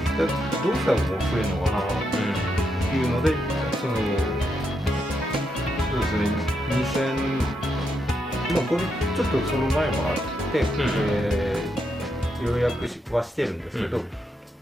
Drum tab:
CC |--------------|--------------|--------------|x-------------|
HH |x-x-x-x-x-x-x-|x-x-x-x-x-x-x-|x-x-x-x-x-x-x-|--x-x-x-x-x-x-|
SD |----o-----o-o-|----o-o-o-o---|----o---------|----o---o-o---|
T2 |--------------|--------------|--------------|--------------|
FT |--------------|--------------|--------------|--------------|
BD |o-------o-o---|o-------o-o---|o-------o-o---|o-------o-o---|

CC |--------------|--------------|--------------|--------------|
HH |x-x-x-x-x-x-x-|x-x-x-x-x-x-x-|x-x-x-x-------|x-x-x-x-x-x-x-|
SD |--o-o---o---o-|----o---------|--o-o---o-o---|--o-o---------|
T2 |--------------|--------------|-----------o--|--------------|
FT |--------------|--------------|------------oo|--------------|
BD |o-------o-o---|o-------o-o---|o-------o-----|o-------o-o---|